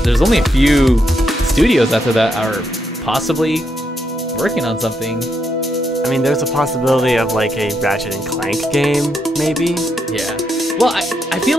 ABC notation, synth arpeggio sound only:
X:1
M:4/4
L:1/16
Q:1/4=145
K:C
V:1 name="Synth arpeggio sound"
G E D e F E E e E E F E E E D E | z16 | z16 | z16 |
z16 | E E E e E E E E G E E e D E E E | G E D e F E E e E E f F B D G e |]